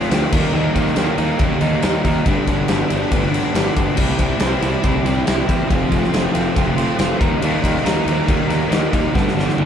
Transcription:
Already playing: C4 F4
0.02 snare
0.10 D2 F3 A3 C4 F4, snare, ride
0.32 D#2 D#3 G3 A#3 D#4, kick, crash
0.53 D#2 D#3 G3 A#3 D#4
0.74 D#2 G3 A#3 D#4, kick, ride
0.86 snare
0.95 D#2 D#3 G3 A#3 D#4, snare, ride
1.17 D#2 D#3 G3 A#3 D#4, ride
1.39 D#2 D#3 G3 A#3 D#4, kick, ride
1.60 D#2 G3 A#3 D#4, snare, ride
1.82 D#2 D#3 G3 A#3 D#4, snare, ride
2.04 D#2 G3 A#3 D#4, kick, ride
2.25 G1 G2 D3 G3 B3 D4, kick, ride
2.47 G1 G3 B3 D4, kick, ride
2.68 G1 D3 G3 B3 D4, snare, ride
2.88 G1 G2 D3 G3 B3 D4, ride
3.10 G1 D3 G3 B3 D4, kick, ride
3.32 G3 B3 D4, snare, ride
3.53 G1 G2 D3 G3 B3 D4, snare, ride
3.75 G1 G3 B3 D4, kick, ride
3.96 C2 C3 G3 C4 E4, kick, crash
4.17 C2 G3 C4 E4, kick, ride
4.39 C2 C3 G3 C4 E4, snare, ride
4.61 C2 C3 G3 C4 E4, ride
4.82 C2 C3 G3 C4 E4, kick, ride
5.04 C2 G3 C4 E4, snare, ride
5.26 C2 C3 G3 C4 E4, snare, ride
5.46 E2 G3 C4 E4, kick, ride
5.67 F1 F3 A3 C4 F4, kick, ride
5.90 F1 A3 C4 F4, kick, ride
6.04 snare
6.11 F1 F3 A3 C4 F4, ride
6.15 snare
6.33 F1 F3 A3 C4 F4, ride
6.54 F1 F3 A3 C4 F4, kick, ride
6.77 A3 C4 F4, snare, ride
6.97 F1 F3 A3 C4 F4, snare, ride
7.19 D#2 D#3 G3 A#3 D#4, kick, ride
7.40 D#2 D#3 G3 A#3 D#4, ride
7.62 D#2 G3 A#3 D#4, kick, ride
7.77 snare
7.83 D#2 D#3 G3 A#3 D#4, snare, ride
8.05 D#2 D#3 G3 A#3 D#4, ride
8.27 D#2 D#3 G3 A#3 D#4, kick, ride
8.47 D#2 G3 A#3 D#4, snare, ride
8.69 D#2 D#3 G3 A#3 D#4, snare, ride
8.91 D#2 G3 A#3 D#4, kick, ride
9.12 G1 G2 D3 G3 B3 D4, kick
9.17 snare
9.28 snare
9.35 G1 G3 B3 D4
9.39 snare
9.49 snare
9.57 G1 D3 G3 B3 D4, high tom

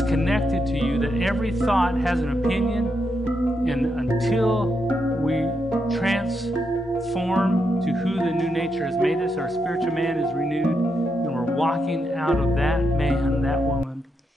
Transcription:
Already playing: A#1 C#4 F4 C#5
0.00 C#5
0.18 A#4 C#5
0.38 C#5 F5
0.60 C#5
0.80 A#3 A#4 B4
1.00 A#4
1.21 B4 C#5
1.42 A#4
1.61 B3 B4
1.82 A#4 B4
2.04 A#4 B4
2.25 B4
2.44 A#3 A#4 B4
2.65 A#4 F5
2.85 B4
3.07 A#4
3.24 B3 B4
3.47 B4 F5
3.68 A#4 B4
3.88 B4
4.08 A#2 F4 C#5 F5
4.29 A#4 F5
4.49 B4 C#5
4.70 F5
4.90 B3 C#4 C#5
5.11 A#4 C#5
5.31 C#5 F5
5.52 C#5
5.72 A#3 A#4 F5
5.91 A#4
6.12 C#5 F5
6.34 A#4
6.53 B3 F4 F5
6.75 A#4 F5
6.95 A#4 F5
7.18 F5
7.36 F#3 A#3 A#4 F5
7.57 A#4 F#5
7.76 F5
7.81 F5
8.00 A#4
8.18 B3 F4 F5
8.39 F5 F#5
8.59 A#4 F5
8.81 F5
8.99 F#4 F5 F#5
9.21 A#4 F#5
9.40 F5
9.63 F#5
9.81 B3 F4 F5
10.03 A#4 F5
10.23 F5 F#5
10.44 F5
10.64 F3 A#3 A#4 C#5
10.85 A#4 F5
11.06 C#5 F5
11.26 A#4
11.47 B3 C#4 C#5
11.67 C#5 F5
11.88 A#4 C#5
12.10 C#5
12.27 F4 C#5 F5
12.32 A#1
12.50 A#4 F5
12.70 C#5
12.91 F5
13.10 B3 C#4 C#5
13.32 A#4 C#5
13.52 C#5 F5
13.73 C#5

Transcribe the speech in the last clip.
connected to you, that every thought has an opinion, and until we transform to who the new nature has made us, our spiritual man is renewed, and we're walking out of that man, that woman,